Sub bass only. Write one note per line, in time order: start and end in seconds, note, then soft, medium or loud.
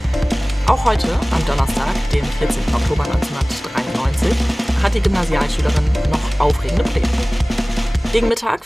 0.00 0.12 C2 loud
0.13 0.30 D1 loud
0.32 1.21 G1 medium
1.22 1.39 C2 loud
1.40 1.57 E1 medium
1.59 2.67 D1 medium
2.68 3.03 C2 loud
4.13 4.48 C2 loud
4.68 4.87 C2 loud
4.86 5.02 A1 medium
5.05 5.58 D1 loud
5.59 5.94 C2 medium
5.95 6.12 D1 loud
6.13 7.03 G1 medium
7.04 7.21 C2 loud
7.22 7.39 E1 medium
7.40 8.29 D1 medium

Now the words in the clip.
Auch heute, am Donnerstag, dem 14. Oktober 1993, hat die Gymnasialschülerin noch aufregende Pläne. Gegen Mittag